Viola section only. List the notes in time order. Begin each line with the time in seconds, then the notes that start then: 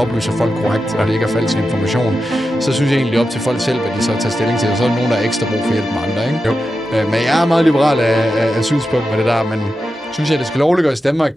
Already playing: E4
0.03 C4
0.24 A3
0.44 C4
0.65 C4
0.86 C4
1.07 A3
1.26 C4
1.48 C4
1.69 C4
1.90 A3
2.10 C4
2.31 C4
2.52 C4
2.73 A3
2.94 C4
3.15 A#3 D4
3.36 A#3
3.57 F3
3.78 A#3
3.98 A#3
4.19 A#3
4.41 F3
4.61 A#3
4.82 A#3
5.03 A#3
5.24 F3
5.45 A#3
5.65 A#3
5.86 A#3
6.07 F3
6.28 A#3
6.48 C4 E4
6.70 C4
6.91 A3
7.11 C4
7.32 C4
7.53 C4
7.73 A3
7.94 C4
8.15 C4
8.36 C4
8.57 A3
8.78 C4
8.99 C4
9.19 C4
9.40 A3
9.61 C4
9.82 A#3 D4
10.03 A#3
10.23 F3
10.44 A#3